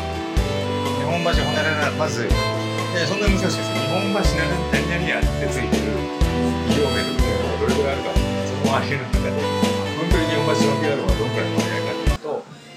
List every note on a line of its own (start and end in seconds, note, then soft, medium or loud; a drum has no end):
0.00 0.18 E2 medium
0.00 0.35 E2 medium
0.00 0.36 B2 medium
0.00 0.13 E3 medium
0.00 0.13 G3 medium
0.00 0.37 B3 medium
0.00 0.13 E4 medium
0.00 0.11 G4 medium
0.00 0.16 G4 medium
0.13 0.36 E3 soft
0.13 0.35 G3 soft
0.13 0.38 E4 soft
0.13 0.37 G4 medium
0.13 0.38 A4 medium
0.37 1.57 G2 medium
0.37 1.16 G2 medium
0.37 1.58 D3 medium
0.37 0.61 G3 medium
0.37 0.61 B3 medium
0.37 0.62 D4 medium
0.37 1.57 G4 medium
0.37 0.60 A4 medium
0.37 0.64 A4 medium
0.37 kick loud
0.37 open hi-hat soft
0.61 0.86 B3 soft
0.61 0.86 D4 medium
0.61 0.85 A4 medium
0.61 1.10 B4 loud
0.85 1.10 G3 medium
0.85 1.11 B3 medium
0.85 1.10 D4 medium
0.85 1.09 A4 medium
0.85 cross-stick medium
0.85 open hi-hat soft
1.10 1.32 B3 soft
1.10 1.34 D4 soft
1.10 1.34 A4 soft
1.10 2.04 D5 loud
1.33 2.13 G2 medium
1.33 1.58 G3 medium
1.33 1.58 B3 medium
1.33 1.57 D4 medium
1.33 1.56 A4 medium
1.33 kick medium
1.33 open hi-hat soft
1.57 1.81 D3 medium
1.57 1.81 G3 medium
1.57 1.81 B3 soft
1.57 1.82 D4 soft
1.57 1.81 G4 medium
1.57 1.82 A4 medium
1.61 1.80 G2 medium
1.81 2.29 G2 medium
1.81 2.30 D3 medium
1.81 2.06 G3 medium
1.81 2.07 B3 medium
1.81 2.06 D4 medium
1.81 2.31 G4 medium
1.81 2.04 A4 medium
1.81 cross-stick loud
1.81 open hi-hat soft
2.05 2.31 B3 soft
2.05 2.31 D4 medium
2.05 2.31 A4 medium
2.29 2.55 A2 medium
2.29 3.09 A2 medium
2.29 2.55 E3 medium
2.29 2.56 C4 medium
2.29 2.55 E4 medium
2.29 2.53 A4 medium
2.29 2.55 C5 loud
2.29 kick loud
2.29 open hi-hat soft
2.54 2.78 C4 soft
2.54 2.80 E4 soft
2.54 2.79 A4 medium
2.54 3.08 C5 loud
2.78 3.04 E3 medium
2.78 3.04 C4 medium
2.78 3.02 E4 medium
2.78 3.01 A4 medium
2.78 cross-stick loud
2.78 open hi-hat soft
3.02 3.27 C4 soft
3.02 3.28 E4 soft
3.02 3.28 A4 soft
3.06 3.33 D5 medium
3.26 3.53 A2 medium
3.26 4.07 A2 medium
3.26 3.53 E3 medium
3.26 3.53 C4 medium
3.26 3.53 E4 medium
3.26 3.51 A4 medium
3.26 kick loud
3.26 open hi-hat soft
3.32 4.26 E5 loud
3.53 3.74 A2 medium
3.53 3.75 E3 medium
3.53 3.75 C4 soft
3.53 3.77 E4 soft
3.53 3.77 A4 medium
3.75 4.24 A2 medium
3.75 4.01 E3 medium
3.75 4.01 C4 medium
3.75 4.01 E4 medium
3.75 4.00 A4 medium
3.75 cross-stick loud
3.75 open hi-hat soft
4.01 4.25 C4 soft
4.01 4.26 E4 medium
4.01 4.26 A4 medium
4.24 5.04 D2 medium
4.24 4.50 D3 medium
4.24 4.51 A3 medium
4.24 4.51 D4 medium
4.24 4.50 F#4 medium
4.24 4.52 C5 loud
4.24 kick loud
4.24 open hi-hat soft
4.51 4.75 A3 soft
4.51 4.76 D4 soft
4.51 4.75 F#4 medium
4.51 4.77 B4 medium
4.73 4.99 D3 soft
4.73 5.00 A3 medium
4.73 5.73 A4 medium
4.73 snare medium
4.73 open hi-hat soft
4.77 5.01 D4 medium
4.77 4.99 F#4 medium
5.00 5.24 A3 soft
5.00 5.25 D4 soft
5.00 5.24 F#4 soft
5.22 6.02 D2 medium
5.22 5.49 D3 medium
5.22 5.49 A3 medium
5.22 kick loud
5.22 open hi-hat soft
5.26 5.49 D4 medium
5.26 5.47 F#4 medium
5.49 5.71 D3 medium
5.49 5.72 A3 soft
5.49 5.73 D4 medium
5.49 5.73 F#4 medium
5.72 5.97 D3 medium
5.72 5.97 A3 medium
5.72 5.98 D4 medium
5.72 5.96 F#4 medium
5.72 snare loud
5.72 open hi-hat soft
5.96 6.22 D4 soft
5.96 6.21 F#4 medium
5.96 6.69 B4 medium
6.01 6.23 A3 soft
6.21 7.00 E2 medium
6.21 6.46 E2 medium
6.21 6.47 B2 medium
6.21 6.47 E3 medium
6.21 6.47 G3 medium
6.21 6.47 B3 medium
6.21 6.45 G4 medium
6.21 kick loud
6.21 open hi-hat soft
6.47 6.69 E3 soft
6.47 6.71 G3 soft
6.47 6.72 B3 soft
6.47 6.71 G4 medium
6.68 6.95 E3 medium
6.68 7.17 E5 loud
6.68 snare loud
6.68 open hi-hat soft
6.72 6.96 G3 medium
6.72 6.95 B3 medium
6.72 6.94 G4 medium
6.96 7.20 E3 soft
6.96 7.21 G3 soft
6.96 7.20 B3 soft
6.96 7.19 G4 soft
7.18 7.98 E2 medium
7.18 7.44 E2 medium
7.18 7.44 B2 medium
7.18 7.45 E3 medium
7.18 7.44 C5 medium
7.18 kick loud
7.18 open hi-hat medium
7.22 7.45 G3 medium
7.22 7.44 B3 medium
7.22 7.43 G4 medium
7.42 7.67 B2 medium
7.42 7.67 G3 soft
7.42 7.68 B3 soft
7.42 7.68 G4 medium
7.42 7.67 B4 medium
7.46 7.66 E2 medium
7.46 7.66 E3 soft
7.68 8.15 E2 medium
7.68 8.15 B2 medium
7.68 7.92 E3 medium
7.68 7.92 G3 medium
7.68 7.92 B3 medium
7.68 7.91 G4 medium
7.68 7.92 B4 medium
7.68 snare medium
7.68 open hi-hat medium
7.91 8.15 G3 soft
7.91 8.16 B3 soft
7.91 8.16 G4 medium
7.91 8.89 D5 medium
7.96 8.16 E3 soft
8.15 9.36 G2 medium
8.15 8.95 G2 loud
8.15 9.37 D3 medium
8.15 8.41 G3 medium
8.15 8.41 B3 medium
8.15 8.41 D4 medium
8.15 9.37 G4 medium
8.15 8.39 A4 medium
8.15 kick loud
8.15 open hi-hat soft
8.41 8.65 B3 soft
8.41 8.66 D4 soft
8.41 8.65 A4 medium
8.64 8.89 G3 medium
8.64 8.90 B3 medium
8.64 8.91 D4 medium
8.64 8.90 A4 medium
8.64 snare loud
8.64 open hi-hat medium
8.91 9.13 B3 soft
8.91 9.14 D4 soft
8.91 9.15 A4 medium
9.13 9.92 G2 medium
9.13 9.38 G3 medium
9.13 9.38 B3 medium
9.13 9.38 D4 medium
9.13 9.36 A4 medium
9.13 kick loud
9.13 open hi-hat soft
9.37 9.62 G2 medium
9.37 9.62 D3 medium
9.37 9.62 G3 medium
9.37 9.62 B3 soft
9.37 9.63 D4 medium
9.37 9.61 G4 medium
9.37 9.62 A4 medium
9.37 9.87 B4 loud
9.62 10.10 G2 medium
9.62 10.10 D3 medium
9.62 9.87 G3 medium
9.62 9.88 B3 medium
9.62 9.87 D4 medium
9.62 snare loud
9.62 open hi-hat soft
9.66 10.12 G4 medium
9.66 9.86 A4 medium
9.75 snare soft
9.86 10.12 D4 soft
9.86 10.13 A4 medium
9.86 10.11 A4 soft
9.90 10.13 B3 soft
10.11 10.90 A2 loud
10.11 10.36 A2 medium
10.11 10.36 E3 medium
10.11 10.37 C4 medium
10.11 10.37 E4 medium
10.11 10.37 A4 medium
10.11 10.85 B4 loud
10.11 kick loud
10.11 open hi-hat soft
10.38 10.61 C4 soft
10.38 10.62 E4 soft
10.38 10.61 A4 medium
10.60 10.85 E3 medium
10.60 10.86 C4 medium
10.60 snare loud
10.60 open hi-hat soft
10.64 10.86 E4 medium
10.64 10.84 A4 medium
10.83 11.07 G4 medium
10.83 11.09 A4 soft
10.87 11.10 C4 soft
10.87 11.10 E4 soft
11.07 11.88 A2 medium
11.07 11.34 A2 medium
11.07 11.34 E3 medium
11.07 11.35 C4 medium
11.07 11.56 A4 medium
11.07 kick loud
11.07 open hi-hat soft
11.12 11.34 E4 medium
11.12 11.33 A4 medium
11.34 11.57 A2 medium
11.34 11.58 E3 medium
11.34 11.58 C4 soft
11.34 11.59 E4 soft
11.34 11.58 A4 medium
11.54 12.05 A2 medium
11.54 11.83 E3 medium
11.54 12.03 B4 medium
11.54 snare loud
11.54 open hi-hat soft
11.60 11.83 C4 medium
11.60 11.84 E4 medium
11.60 11.83 A4 medium
11.84 12.09 C4 soft
11.84 12.09 E4 soft
11.84 12.08 A4 soft
12.02 12.16 A4 loud
12.06 12.16 D2 medium
12.06 12.16 D3 medium
12.06 12.16 F#3 medium
12.06 12.16 A3 medium
12.06 12.16 D4 medium
12.06 kick loud
12.06 open hi-hat medium
12.10 12.16 F#4 medium